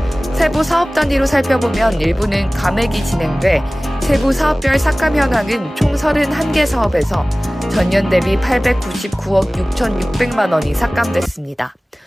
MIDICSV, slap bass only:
0, 0, Header, 1, 2, 480
1, 0, Start_track
1, 0, Key_signature, -4, "minor"
1, 0, Tempo, 600000
1, 1874, Time_signature, 4, 2, 24, 8
1, 9005, End_track
2, 0, Start_track
2, 0, Title_t, "Slap bass"
2, 0, Program_c, 0, 36
2, 432, Note_on_c, 0, 29, 92
2, 553, Note_off_c, 0, 29, 0
2, 1056, Note_on_c, 0, 41, 98
2, 1378, Note_off_c, 0, 41, 0
2, 1776, Note_on_c, 0, 27, 90
2, 2098, Note_off_c, 0, 27, 0
2, 2110, Note_on_c, 0, 29, 98
2, 2472, Note_off_c, 0, 29, 0
2, 2495, Note_on_c, 0, 29, 98
2, 2817, Note_off_c, 0, 29, 0
2, 2830, Note_on_c, 0, 29, 101
2, 3192, Note_off_c, 0, 29, 0
2, 4276, Note_on_c, 0, 34, 94
2, 4394, Note_off_c, 0, 34, 0
2, 4897, Note_on_c, 0, 34, 95
2, 5219, Note_off_c, 0, 34, 0
2, 5617, Note_on_c, 0, 32, 96
2, 5938, Note_off_c, 0, 32, 0
2, 5955, Note_on_c, 0, 34, 95
2, 6314, Note_off_c, 0, 34, 0
2, 6339, Note_on_c, 0, 34, 93
2, 6659, Note_off_c, 0, 34, 0
2, 7298, Note_on_c, 0, 32, 94
2, 7514, Note_off_c, 0, 32, 0
2, 8115, Note_on_c, 0, 29, 100
2, 8234, Note_off_c, 0, 29, 0
2, 8738, Note_on_c, 0, 41, 94
2, 9005, Note_off_c, 0, 41, 0
2, 9005, End_track
0, 0, End_of_file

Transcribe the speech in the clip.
세부 사업 단위로 살펴보면 일부는 감액이 진행돼 세부 사업별 삭감 현황은 총 31개 사업에서 전년 대비 899억 6,600만 원이 삭감됐습니다.